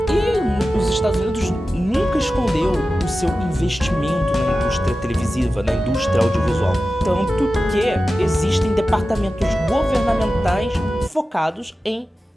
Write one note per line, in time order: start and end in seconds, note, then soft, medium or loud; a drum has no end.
0.07 0.18 F#1 medium
0.07 0.59 C#3 medium
0.07 0.59 F#3 medium
0.07 0.59 B3 medium
0.07 0.59 E4 medium
0.07 0.32 G#4 medium
0.07 0.59 B4 medium
0.07 kick medium
0.07 closed hi-hat medium
0.07 high conga loud
0.21 low conga medium
0.33 0.59 F#4 medium
0.33 muted fingered electric bass stroke soft
0.33 closed hi-hat medium
0.48 0.69 C#2 medium
0.48 low conga soft
0.60 1.63 A4 medium
0.60 snare loud
0.60 closed hi-hat medium
0.60 low conga loud
0.74 1.03 A1 medium
0.74 1.25 C#3 medium
0.74 1.25 F#3 medium
0.74 1.25 B3 medium
0.74 1.26 E4 medium
0.74 1.26 A4 medium
0.74 high conga medium
0.88 kick medium
0.88 snare soft
0.88 closed hi-hat medium
0.88 low conga soft
1.01 1.12 F#2 medium
1.14 kick medium
1.14 snare soft
1.14 closed hi-hat medium
1.14 low conga loud
1.27 muted fingered electric bass stroke soft
1.41 1.52 F#2 medium
1.41 1.82 C#3 medium
1.41 1.82 F#3 medium
1.41 1.82 B3 medium
1.41 1.82 E4 medium
1.41 1.82 F#4 medium
1.41 kick medium
1.41 snare soft
1.41 closed hi-hat medium
1.41 high conga loud
1.55 low conga medium
1.67 1.78 E1 medium
1.67 closed hi-hat medium
1.80 muted fingered electric bass stroke soft
1.94 2.05 F#1 loud
1.94 2.45 D#3 medium
1.94 2.45 G#3 medium
1.94 2.45 C#4 medium
1.94 2.46 F#4 medium
1.94 2.46 B4 medium
1.94 2.24 C#5 medium
1.94 kick loud
1.94 closed hi-hat medium
1.94 high conga medium
2.08 low conga medium
2.21 2.77 B4 loud
2.21 muted fingered electric bass stroke soft
2.21 kick medium
2.21 closed hi-hat medium
2.34 2.55 G#1 medium
2.34 low conga soft
2.48 snare medium
2.48 closed hi-hat medium
2.48 low conga medium
2.61 2.89 E1 medium
2.61 3.12 D#3 medium
2.61 3.12 G#3 medium
2.61 3.12 C#4 medium
2.61 3.12 F#4 medium
2.61 3.12 G#4 medium
2.61 high conga medium
2.74 2.88 G#4 medium
2.74 kick medium
2.74 closed hi-hat medium
2.74 low conga soft
2.88 2.98 F#2 medium
2.88 3.04 G#4 medium
3.01 3.55 F#4 medium
3.01 kick loud
3.01 closed hi-hat medium
3.01 low conga medium
3.14 muted fingered electric bass stroke soft
3.28 3.38 F#2 medium
3.28 3.68 D#3 medium
3.28 3.68 G#3 medium
3.28 3.69 C#4 medium
3.28 3.68 F#4 medium
3.28 3.68 B4 medium
3.28 kick medium
3.28 closed hi-hat medium
3.28 high conga medium
3.41 low conga medium
3.54 3.65 B1 medium
3.54 snare soft
3.54 closed hi-hat medium
3.68 muted fingered electric bass stroke soft
3.80 3.92 F#1 medium
3.80 4.31 D#3 medium
3.80 4.31 G#3 medium
3.80 4.31 C#4 medium
3.80 4.31 F#4 medium
3.80 4.31 C#5 medium
3.80 5.37 C#5 loud
3.80 kick medium
3.80 closed hi-hat medium
3.80 high conga medium
3.80 low conga soft
3.94 low conga medium
4.08 muted fingered electric bass stroke soft
4.08 closed hi-hat medium
4.08 low conga soft
4.21 4.42 G#1 medium
4.21 low conga soft
4.34 snare loud
4.34 closed hi-hat medium
4.34 low conga medium
4.47 4.74 E1 medium
4.47 4.98 D#3 loud
4.47 4.98 G#3 medium
4.47 4.98 C#4 medium
4.47 4.98 F#4 medium
4.47 4.98 B4 loud
4.47 high conga medium
4.47 low conga soft
4.61 kick medium
4.61 snare soft
4.61 closed hi-hat medium
4.61 low conga soft
4.73 4.84 F#2 medium
4.88 kick loud
4.88 closed hi-hat medium
4.88 low conga medium
5.00 muted fingered electric bass stroke soft
5.00 low conga soft
5.14 5.25 F#2 medium
5.14 5.55 D#3 medium
5.14 5.55 G#3 medium
5.14 5.55 C#4 medium
5.14 5.55 F#4 medium
5.14 5.55 C#5 medium
5.14 5.39 F#5 medium
5.14 kick medium
5.14 closed hi-hat medium
5.14 high conga medium
5.14 low conga soft
5.28 low conga medium
5.40 5.52 B1 medium
5.40 5.66 E5 medium
5.40 closed hi-hat medium
5.54 muted fingered electric bass stroke soft
5.67 5.78 F#1 medium
5.67 6.18 D#3 medium
5.67 6.19 G#3 medium
5.67 6.19 C#4 medium
5.67 6.19 F#4 medium
5.67 6.18 B4 medium
5.67 5.92 D#5 loud
5.67 kick loud
5.67 closed hi-hat medium
5.67 high conga medium
5.82 low conga medium
5.94 6.50 C#5 loud
5.94 muted fingered electric bass stroke soft
5.94 kick medium
5.94 closed hi-hat medium
6.08 6.29 F#2 medium
6.08 low conga soft
6.21 snare loud
6.21 closed hi-hat medium
6.21 low conga medium
6.34 6.61 D#2 medium
6.34 6.85 D#3 medium
6.34 6.85 G#3 medium
6.34 6.85 C#4 medium
6.34 6.85 F#4 medium
6.34 6.86 B4 medium
6.34 high conga medium
6.48 7.30 B4 medium
6.48 kick medium
6.48 snare soft
6.48 closed hi-hat medium
6.61 6.72 F#2 medium
6.74 kick loud
6.74 closed hi-hat medium
6.74 low conga medium
6.88 muted fingered electric bass stroke soft
7.01 7.12 F#2 medium
7.01 7.42 D#3 medium
7.01 7.42 G#3 medium
7.01 7.42 C#4 medium
7.01 7.42 F#4 medium
7.01 7.42 B4 medium
7.01 kick medium
7.01 closed hi-hat medium
7.01 high conga medium
7.15 low conga medium
7.27 7.39 A1 medium
7.27 7.55 A4 medium
7.27 closed hi-hat medium
7.54 7.65 F#1 medium
7.54 8.05 D#3 medium
7.54 8.05 G#3 medium
7.54 8.05 C#4 medium
7.54 8.06 F#4 medium
7.54 7.80 G#4 medium
7.54 8.06 B4 medium
7.54 kick loud
7.54 closed hi-hat medium
7.54 high conga loud
7.68 low conga medium
7.81 8.12 F#4 medium
7.81 muted fingered electric bass stroke soft
7.81 closed hi-hat medium
7.96 8.16 F#2 medium
7.96 low conga soft
8.08 9.16 A4 medium
8.08 snare loud
8.08 closed hi-hat medium
8.08 low conga medium
8.21 8.49 D#2 medium
8.21 8.72 D#3 medium
8.21 8.72 A3 medium
8.21 8.72 C#4 medium
8.21 8.72 F#4 medium
8.21 8.72 A4 medium
8.21 high conga medium
8.34 kick medium
8.34 snare soft
8.34 closed hi-hat medium
8.34 low conga soft
8.49 8.59 F#2 medium
8.61 kick loud
8.61 closed hi-hat medium
8.61 low conga medium
8.76 muted fingered electric bass stroke soft
8.88 8.99 F#2 medium
8.88 9.29 D#3 medium
8.88 9.28 G#3 medium
8.88 9.29 C#4 medium
8.88 9.29 F#4 medium
8.88 9.14 C#5 medium
8.88 9.13 F#5 medium
8.88 kick medium
8.88 closed hi-hat medium
8.88 high conga medium
9.03 low conga medium
9.15 9.26 A1 medium
9.15 9.40 C#5 medium
9.15 snare soft
9.15 closed hi-hat medium
9.41 9.52 F#1 medium
9.41 9.92 D#3 medium
9.41 9.92 G#3 medium
9.41 9.92 C#4 medium
9.41 9.92 F#4 medium
9.41 9.92 B4 medium
9.41 9.70 E5 loud
9.41 kick medium
9.41 closed hi-hat medium
9.41 high conga medium
9.56 low conga medium
9.68 10.21 C#5 medium
9.68 muted fingered electric bass stroke soft
9.68 kick medium
9.68 closed hi-hat medium
9.82 10.03 G#1 medium
9.82 low conga soft
9.95 snare loud
9.95 closed hi-hat medium
9.95 low conga medium
10.08 10.36 E1 medium
10.08 10.59 D#3 medium
10.08 10.59 G#3 medium
10.08 10.59 C#4 medium
10.08 10.59 F#4 medium
10.08 10.59 B4 medium
10.08 high conga medium
10.20 10.46 B4 medium
10.20 kick medium
10.20 closed hi-hat medium
10.20 low conga soft
10.35 10.45 F#2 medium
10.47 11.08 B4 loud
10.47 kick medium
10.47 closed hi-hat medium
10.47 low conga loud
10.62 muted fingered electric bass stroke soft
10.75 10.85 F#2 medium
10.75 11.08 D#3 medium
10.75 11.08 G#3 medium
10.75 11.08 C#4 medium
10.75 11.08 F#4 medium
10.75 11.08 B4 medium
10.75 kick medium
10.75 snare soft
10.75 closed hi-hat medium
10.75 high conga medium
10.88 low conga medium
11.01 11.08 B1 medium
11.01 closed hi-hat medium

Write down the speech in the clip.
E os Estados Unidos nunca escondeu o seu investimento na indústria televisiva, na indústria audiovisual. Tanto que existem departamentos governamentais focados em